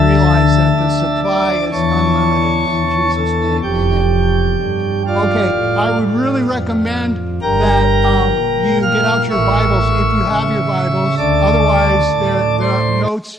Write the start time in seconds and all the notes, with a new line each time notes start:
Already playing: D2 D3 E5 A5 E6
0.76 D4
1.23 D5 D6
1.72 E2 E3 C#5 A5 C#6
2.67 E2
3.16 A4 A5
3.62 F1 F2 G4 G5
4.59 G2
5.06 F4 D5 F5
5.53 A2
6.48 F2
7.41 G1 G2 A#4 G5 A#5
8.34 A#2
8.82 F5 F6
9.30 A1 A2 E5 C#6 E6
10.24 C#3
11.17 D2 D3 D5 A5 D6
12.12 A2
12.60 C5 C6